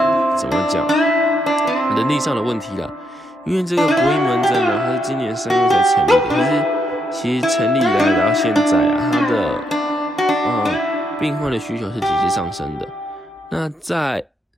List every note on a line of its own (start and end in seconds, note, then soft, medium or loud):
0.00 0.37 C4 medium
0.51 0.90 D4 medium
0.89 1.46 E4 loud
1.46 1.67 D4 medium
1.67 2.56 C4 medium
3.77 3.87 D4 medium
3.88 3.97 E4 medium
3.97 4.14 F4 medium
4.14 4.43 F#4 medium
4.43 4.48 G4 medium
4.54 4.97 E4 medium
5.50 5.70 F#4 medium
5.70 6.03 G4 loud
6.08 6.13 B4 loud
6.30 7.18 E4 medium
7.43 7.81 E4 loud
7.81 7.98 F#4 loud
7.99 8.44 E4 loud
8.44 8.55 D4 loud
8.56 9.15 D4 loud
9.13 9.56 B3 medium
9.71 10.07 D4 loud
10.18 10.29 F#4 loud
10.29 10.66 D4 medium
10.65 11.76 E4 medium
12.02 12.35 G4 medium